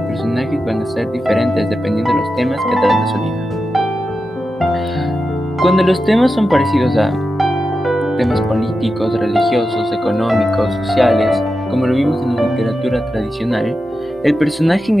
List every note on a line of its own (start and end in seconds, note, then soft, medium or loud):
0.00 1.29 G2 soft
0.00 1.31 E3 soft
0.00 1.02 C4 soft
0.00 0.47 F4 soft
0.00 0.19 G4 soft
0.00 0.45 E5 medium
0.00 1.31 G5 medium
0.19 0.63 G4 soft
0.47 0.74 F4 soft
0.74 1.18 G4 soft
1.02 1.29 C4 soft
1.26 2.89 G2 soft
1.26 2.08 E5 medium
1.54 1.98 E3 soft
1.83 2.26 B4 soft
2.05 2.36 A4 soft
2.05 2.57 B5 medium
2.36 2.81 B4 soft
2.58 2.67 C6 medium
2.65 2.93 B3 soft
2.65 2.76 B5 medium
2.76 2.84 A5 medium
2.84 2.93 B5 medium
2.89 4.62 A2 medium
2.89 3.77 A5 medium
3.20 3.67 E3 soft
3.50 3.96 A4 soft
3.75 4.07 G4 soft
3.75 4.64 G5 medium
4.07 4.54 A4 soft
4.35 4.65 C4 soft
4.60 6.48 F2 medium
4.60 5.60 F5 medium
4.95 5.49 D3 soft
5.29 5.81 A4 soft
5.58 5.94 G4 soft
5.58 6.52 C6 medium
5.93 6.42 A4 soft
6.23 6.54 D4 soft
6.51 8.29 G2 medium
6.51 7.41 B5 medium
6.83 7.31 D3 soft
7.12 7.60 G4 soft
7.40 7.72 F4 soft
7.40 7.85 G5 medium
7.72 8.20 G4 soft
7.85 8.32 B4 medium
8.02 8.33 D4 soft
8.30 10.30 A2 medium
8.30 9.37 A4 medium
8.68 9.26 F3 soft
9.04 9.59 F4 soft
9.36 9.72 E4 soft
9.36 10.32 F5 medium
9.72 10.22 F4 soft
10.02 10.33 C4 soft
10.30 11.27 G2 medium
10.30 10.88 E5 medium
10.64 11.16 G3 soft
10.89 10.99 F5 medium
10.96 11.27 C4 soft
10.96 11.27 E4 soft
10.96 11.10 E5 medium
11.09 11.20 D5 medium
11.21 11.31 E5 medium
11.27 12.38 G2 soft
11.27 12.36 D5 medium
11.66 12.26 G3 soft
12.04 12.38 B3 soft
12.04 12.38 F4 soft
12.38 14.63 C3 soft
12.38 13.53 D5 medium
12.79 13.39 C4 soft
13.17 13.77 G4 soft
13.51 13.92 F4 soft
13.51 14.90 C5 medium
13.92 14.52 G4 soft
14.30 14.89 E4 soft
14.67 14.90 G3 soft